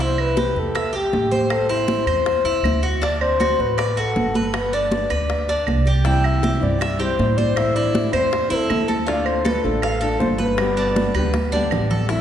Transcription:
Already playing: upright bass C2
0.00 cuban tres E4, soft synth lead C5, high conga
0.18 soft synth lead B4, high conga, claves
0.37 cuban tres G4, high bongo, high conga
0.56 upright bass E2, soft synth lead A4, high bongo, high conga
0.75 cuban tres E5, high bongo, high conga, claves
0.93 cuban tres G4, soft synth lead G4, high bongo, high conga
1.12 upright bass A1, high bongo, low bongo, high conga
1.31 cuban tres C5, high bongo, high conga
1.50 soft synth lead A4, high bongo, high conga, claves
1.69 cuban tres E4, soft synth lead C5, high conga
1.88 high bongo, high conga
2.06 upright bass E2, cuban tres C5, high bongo, high conga, claves
2.26 high bongo, high conga
2.44 upright bass E2, cuban tres E4, high bongo, high conga
2.63 upright bass D2, high bongo, low bongo, high conga, claves
2.83 cuban tres F#4, high bongo
3.02 cuban tres D4, soft synth lead D5, high bongo, high conga
3.21 soft synth lead C5, high conga, claves
3.40 cuban tres F#4, high bongo, high conga
3.59 upright bass A1, soft synth lead B4, high bongo, high conga
3.78 cuban tres D5, high bongo, high conga, claves
3.97 cuban tres F#4, soft synth lead A4, high bongo, high conga
4.16 upright bass G1, high bongo, low bongo, high conga
4.35 cuban tres B4, high bongo, high conga
4.54 soft synth lead B4, high bongo, high conga, claves
4.73 cuban tres D4, soft synth lead D5, high conga
4.91 high bongo, high conga
5.10 upright bass D2, cuban tres B4, high bongo, high conga, claves
5.30 high bongo, high conga
5.49 cuban tres D4, high bongo, high conga
5.67 upright bass C2, high bongo, low bongo, high conga, claves
5.85 cuban tres G4, high bongo
6.04 nylon-string guitar C3 E3 G3 C4 E4, cuban tres E4, soft synth lead G5, high bongo, high conga
6.24 soft synth lead E5, high conga, claves
6.42 nylon-string guitar E3 G3 C4 E4, cuban tres G4, high bongo, high conga
6.60 upright bass G2, nylon-string guitar E3 G3 C4 E4, soft synth lead D5, high bongo, high conga
6.79 cuban tres E5, muted nylon-string guitar stroke, high bongo, high conga, claves
6.99 nylon-string guitar E3 G3 C4 E4, cuban tres G4, soft synth lead C5, high bongo, high conga
7.18 upright bass A2, nylon-string guitar E3 G3 C4 E4, high bongo, low bongo, high conga
7.37 cuban tres C5, soft synth lead D5, high bongo, high conga
7.56 nylon-string guitar E3 A3 C4 E4, soft synth lead E5, high bongo, high conga, claves
7.75 cuban tres E4, soft synth lead D5, high conga
7.94 nylon-string guitar E3 A3 C4 E4, high bongo, high conga
8.12 upright bass E2, nylon-string guitar A3 C4 E4, cuban tres C5, soft synth lead C5, high bongo, high conga, claves
8.31 muted nylon-string guitar stroke, high bongo, high conga
8.49 upright bass E2, nylon-string guitar A3 C4 E4, cuban tres E4, soft synth lead A4, high bongo, high conga
8.69 upright bass D2, nylon-string guitar E3 A3 C4 E4, high bongo, low bongo, high conga, claves
8.88 cuban tres A4, high bongo, high conga
9.06 nylon-string guitar D3 A3 D4 F4, cuban tres F4, soft synth lead D5, high bongo, high conga
9.25 soft synth lead C5, high conga, claves
9.45 nylon-string guitar D3 A3 D4 F4, cuban tres A4, soft synth lead B4, high bongo, high conga
9.64 upright bass A1, nylon-string guitar A3 D4 F4, soft synth lead A4, high bongo, high conga
9.82 cuban tres F5, muted nylon-string guitar stroke, high bongo, high conga, claves
10.00 nylon-string guitar A3 D4 F4, soft synth lead A4, cuban tres A4, high bongo, high conga
10.20 upright bass G1, nylon-string guitar D3 A3 D4 F4, soft synth lead C5, high bongo, low bongo, high conga
10.38 cuban tres B4, soft synth lead B4, high bongo, high conga
10.58 nylon-string guitar B2 D3 G3 B3 G4, high bongo, high conga, claves
10.77 cuban tres D4, high conga
10.96 nylon-string guitar D3 G3 B3 G4, high bongo, high conga
11.14 upright bass D2, nylon-string guitar G3 B3 G4, cuban tres B4, high bongo, high conga, claves
11.18 nylon-string guitar D3
11.34 muted nylon-string guitar stroke, high bongo, high conga
11.52 nylon-string guitar D3 G3 B3 G4, cuban tres D4, high bongo, high conga
11.71 upright bass A1, nylon-string guitar D3 G3 B3 G4, high bongo, low bongo, low conga, claves
11.90 cuban tres A4, high bongo, low conga
12.09 nylon-string guitar E3 A3 C4 E4, cuban tres E4, soft synth lead E5, high bongo, high conga

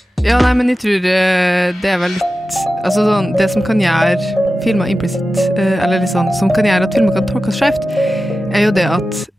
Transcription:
0.18 808-style bass C2, closed hi-hat
0.30 closed hi-hat
0.41 kick, snare
1.31 reverse cymbal
2.21 ambient pad C3 D#3 G3 D#4, kalimba F5
2.56 kalimba G5
2.66 kalimba F5
2.89 kalimba D#5
3.34 kalimba C#5
3.56 kalimba C5
4.01 ambient pad C3 F3 G#3 F4, kalimba D#5
4.36 kalimba C#5
4.47 kalimba C5
4.69 kalimba A#4
5.14 kalimba C5
5.37 kalimba C#5
5.82 ambient pad C3 D#3 G3 D#4, kalimba F5
6.16 kalimba G5
6.27 kalimba F5
6.50 kalimba D#5
6.95 kalimba C#5
7.17 kalimba C5
7.62 ambient pad D#3 G#3 D#4, kalimba D#5
7.97 kalimba C#5
8.08 kalimba C5
8.30 kalimba A#4
8.75 kalimba C5
8.98 kalimba G#4

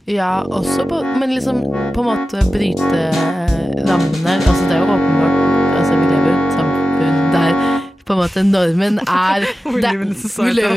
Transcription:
0.30 tuba F#1
0.63 accordion A#3 C#4 F#4
0.99 accordion A#3 C#4 F#4
1.36 tuba C#2
1.71 accordion A#3 C#4 F#4
2.05 accordion A#3 C#4 F#4
2.41 tuba F#1, kick, closed hi-hat
2.77 accordion A#3 C#4 F#4, closed hi-hat
3.12 accordion A#3 C#4 F#4, snare, closed hi-hat
3.48 tuba C#2, kick, closed hi-hat
3.85 accordion A#3 C#4 F#4, snare
3.99 snare
4.12 snare
4.24 accordion A#3 C#4 F#4, snare
4.39 snare
4.46 tuba F#1, accordion A#3 C#4 F#4, kick, crash

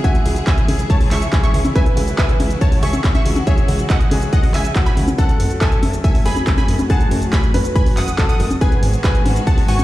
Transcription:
Already playing: string section C#3 E3 G#3 E4 G#4
0.04 grand piano F#4, synth pluck E5 G#5, kick, closed hi-hat, shaker
0.15 closed hi-hat, shaker
0.26 analog synth bass C#2, open hi-hat
0.36 closed hi-hat, shaker
0.47 synth pluck E5 G#5, kick, clap, closed hi-hat, shaker
0.58 closed hi-hat, shaker
0.68 analog synth bass C#2, grand piano G#4, open hi-hat, high conga
0.79 closed hi-hat, shaker
0.90 synth pluck C#5 A5, kick, closed hi-hat, shaker
1.01 open hi-hat, shaker
1.11 analog synth bass C#2, synth pluck E5 C#6, clap, open hi-hat
1.22 closed hi-hat, shaker
1.33 grand piano G#4, kick, clap, closed hi-hat, shaker
1.43 synth pluck E5 C#6, closed hi-hat, shaker
1.54 analog synth bass C#2, open hi-hat
1.65 closed hi-hat, high conga, shaker
1.76 string section F#4, grand piano B4, synth pluck E5 G#5, kick, closed hi-hat, shaker
1.86 closed hi-hat, shaker
1.97 analog synth bass C#2, open hi-hat
2.08 closed hi-hat, shaker
2.18 grand piano B4, synth pluck E5 G#5, kick, clap, closed hi-hat, shaker
2.29 closed hi-hat, shaker
2.40 analog synth bass C#2, open hi-hat, high conga
2.51 closed hi-hat, shaker
2.61 synth pluck C#5 A5, kick, closed hi-hat, shaker
2.72 open hi-hat, shaker
2.83 analog synth bass C#2, grand piano G#4, synth pluck E5 C#6, open hi-hat
2.93 closed hi-hat, high conga, shaker
3.04 kick, clap, closed hi-hat, shaker
3.15 synth pluck E5 C#6, closed hi-hat, high conga, shaker
3.25 analog synth bass C#2, open hi-hat
3.36 closed hi-hat, high conga, shaker
3.47 grand piano G#4, synth pluck C#5 E5, kick, closed hi-hat, shaker
3.58 closed hi-hat, shaker
3.68 analog synth bass C#2, open hi-hat
3.79 closed hi-hat, shaker
3.90 synth pluck D#5 F#5, kick, clap, closed hi-hat, shaker
4.01 closed hi-hat, shaker
4.11 analog synth bass C#2, grand piano G#4, open hi-hat, high conga
4.22 closed hi-hat, shaker
4.33 synth pluck D#5 F#5, kick, closed hi-hat, shaker
4.43 open hi-hat, shaker
4.54 analog synth bass C#2, synth pluck E5 G#5, clap, open hi-hat
4.65 closed hi-hat, shaker
4.76 grand piano F#4, kick, clap, closed hi-hat, shaker
4.86 synth pluck G#5 B5, closed hi-hat, shaker
4.97 analog synth bass C#2, open hi-hat
5.08 high conga, shaker
5.18 string section F#3 A3 F#4, grand piano A4, synth pluck A4 F#5, kick, closed hi-hat, shaker
5.29 closed hi-hat, shaker
5.40 analog synth bass F#1, open hi-hat
5.51 closed hi-hat, shaker
5.61 grand piano A4, synth pluck E5 G#5, kick, clap, closed hi-hat, shaker
5.72 closed hi-hat, shaker
5.83 analog synth bass F#1, open hi-hat, high conga
5.93 closed hi-hat, shaker
6.04 synth pluck E5 G#5, kick, closed hi-hat, shaker
6.15 open hi-hat, shaker
6.26 analog synth bass F#1, grand piano G#4, synth pluck G#5 B5, open hi-hat
6.36 closed hi-hat, high conga, shaker
6.47 kick, clap, closed hi-hat, shaker
6.58 synth pluck G#5 B5, closed hi-hat, high conga, shaker
6.68 analog synth bass F#1, open hi-hat
6.79 closed hi-hat, high conga, shaker
6.90 grand piano G#4, synth pluck F#5 A5, kick, closed hi-hat, shaker
7.01 closed hi-hat, shaker
7.11 analog synth bass F#1, open hi-hat
7.22 closed hi-hat, shaker
7.33 synth pluck G#5 B5, kick, clap, closed hi-hat, shaker
7.43 closed hi-hat, shaker
7.54 analog synth bass F#1, grand piano B4, open hi-hat, high conga
7.65 closed hi-hat, shaker
7.76 synth pluck G#5 B5, kick, closed hi-hat, shaker
7.86 open hi-hat, shaker
7.97 analog synth bass F#1, synth pluck F#5 D#6, clap, open hi-hat
8.08 closed hi-hat, shaker
8.18 grand piano A4, kick, clap, closed hi-hat, shaker
8.29 synth pluck F#5 D#6, closed hi-hat, shaker
8.40 analog synth bass F#1, open hi-hat
8.51 closed hi-hat, high conga, shaker
8.61 string section D#3 G#3 B3 F#4, grand piano G#4, synth pluck B4 G#5, kick, closed hi-hat, shaker
8.72 closed hi-hat, shaker
8.83 analog synth bass G#1, open hi-hat
8.93 closed hi-hat, shaker
9.04 grand piano G#4, synth pluck B4 G#5, kick, clap, closed hi-hat, shaker
9.15 closed hi-hat, shaker
9.26 analog synth bass G#1, open hi-hat, high conga
9.36 closed hi-hat, shaker
9.47 synth pluck F#5 A5, kick, closed hi-hat, shaker
9.58 open hi-hat, shaker
9.68 analog synth bass G#1, grand piano F#4, synth pluck G#5 C#6, open hi-hat
9.79 closed hi-hat, high conga, shaker

